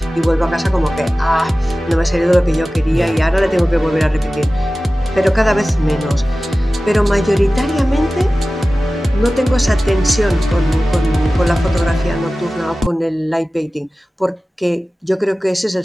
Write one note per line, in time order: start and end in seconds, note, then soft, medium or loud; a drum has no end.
0.00 2.72 E2 medium
0.00 2.72 E3 medium
0.00 2.72 B3 medium
0.00 3.43 E4 medium
0.00 2.72 G4 medium
0.00 5.11 A4 medium
0.00 5.10 D5 medium
0.00 0.58 E5 medium
0.00 closed hi-hat medium
0.00 riser medium
0.12 2.75 G5 medium
0.23 kick medium
0.23 closed hi-hat medium
0.65 kick loud
0.65 closed hi-hat medium
0.86 closed hi-hat soft
0.98 closed hi-hat soft
1.07 kick medium
1.07 closed hi-hat medium
1.40 closed hi-hat medium
1.49 kick medium
1.49 closed hi-hat medium
1.70 closed hi-hat medium
1.91 kick medium
1.91 closed hi-hat medium
2.33 kick medium
2.33 closed hi-hat medium
2.54 closed hi-hat medium
2.65 closed hi-hat medium
2.75 4.41 D2 medium
2.75 4.41 D3 medium
2.75 4.41 A3 medium
2.75 4.41 F#4 medium
2.75 kick medium
2.75 closed hi-hat medium
3.07 closed hi-hat soft
3.17 kick medium
3.17 closed hi-hat medium
3.38 closed hi-hat soft
3.51 5.10 F#5 medium
3.59 kick medium
3.59 closed hi-hat medium
4.01 kick loud
4.01 closed hi-hat medium
4.22 closed hi-hat medium
4.33 closed hi-hat soft
4.43 6.09 E2 medium
4.43 9.42 E3 medium
4.43 6.11 E3 medium
4.43 6.09 C4 medium
4.43 6.09 G4 medium
4.43 kick medium
4.43 closed hi-hat medium
4.75 closed hi-hat medium
4.85 kick medium
4.85 closed hi-hat medium
4.98 6.80 G4 medium
5.06 closed hi-hat soft
5.16 6.11 C5 medium
5.16 7.02 E5 medium
5.27 kick medium
5.27 closed hi-hat medium
5.69 kick medium
5.69 closed hi-hat medium
5.90 closed hi-hat soft
6.01 closed hi-hat soft
6.11 9.43 E2 medium
6.11 9.43 B3 medium
6.11 10.14 E4 medium
6.11 kick loud
6.11 closed hi-hat medium
6.24 11.49 A4 medium
6.38 11.49 D5 medium
6.43 closed hi-hat soft
6.43 shaker medium
6.53 kick loud
6.53 closed hi-hat medium
6.74 closed hi-hat soft
6.74 shaker medium
6.84 9.47 G5 medium
6.95 kick loud
6.95 closed hi-hat medium
7.06 shaker medium
7.37 kick loud
7.37 closed hi-hat medium
7.58 open hi-hat medium
7.69 closed hi-hat soft
7.79 kick loud
7.79 closed hi-hat medium
8.11 closed hi-hat soft
8.21 kick loud
8.21 closed hi-hat medium
8.42 closed hi-hat soft
8.42 shaker medium
8.63 kick loud
8.63 closed hi-hat medium
9.04 kick loud
9.04 closed hi-hat medium
9.26 open hi-hat medium
9.37 closed hi-hat soft
9.46 11.13 D2 medium
9.46 11.13 D3 medium
9.46 11.13 A3 medium
9.46 kick loud
9.46 closed hi-hat medium
9.67 kick loud
9.79 closed hi-hat medium
9.79 shaker medium
9.88 kick loud
9.88 closed hi-hat medium
10.09 kick loud
10.09 closed hi-hat medium
10.09 shaker medium
10.23 11.49 F#5 medium
10.30 kick loud
10.30 closed hi-hat medium
10.42 shaker medium
10.51 kick loud
10.72 kick loud
10.72 closed hi-hat medium
10.93 kick loud
10.93 open hi-hat medium
11.05 closed hi-hat soft
11.14 11.97 E2 medium
11.14 11.98 E3 medium
11.14 11.97 E3 medium
11.14 11.97 C4 medium
11.14 11.97 G4 medium
11.14 kick loud
11.14 closed hi-hat medium
11.26 kick medium
11.35 kick loud
11.47 kick medium
11.47 closed hi-hat medium
11.47 shaker medium
11.52 11.98 G4 medium
11.52 11.98 C5 medium
11.52 11.98 E5 medium
11.52 kick loud
11.56 closed hi-hat medium
11.68 kick medium
11.77 kick loud
11.77 closed hi-hat medium
11.77 shaker medium
11.88 kick medium
11.98 12.81 D2 medium
11.98 12.81 D3 medium
11.98 12.81 A3 medium
11.98 12.81 F#4 medium
12.82 12.87 E1 loud
12.82 kick loud
12.82 closed hi-hat medium
12.82 crash loud
12.82 sub drop medium